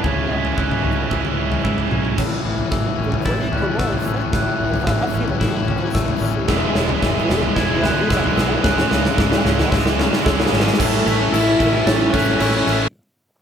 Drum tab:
CC |--------------------------------|x-------------------------------|--------------------------------|--------------------------------|
SD |--------------------------------|o-------o-------o-------o-------|o-------o-------o-------o-------|o---o---o---o---o---o---o---o---|
T2 |----------o-o---------------o-o-|--------o-------o---------------|--------o-------o---------------|--------o-------o---------------|
FT |o-----o---o-------o---o---o-----|o-----o-------o-----o-----o-----|o-----o-------o-----o-----o-----|o-----o-------o-----o-----o-----|
BD |o-------o-------o-------o-------|o-------o-------o-------o-------|o-------o-------o-------o-------|o-------o-------o-------o-------|

CC |--------------------------------|x---x---x---x---x---x---x---x---|
SD |o-o-o-o-o-o-o-o-o-o-o-o-o-oooooo|----------------o-----o---------|
T2 |--o-----o---o---o---------------|--------------------------------|
FT |o-----o-------o-----o-----o-----|--------------------------------|
BD |o-------o-------o-------o-------|o-----------o-------o-----------|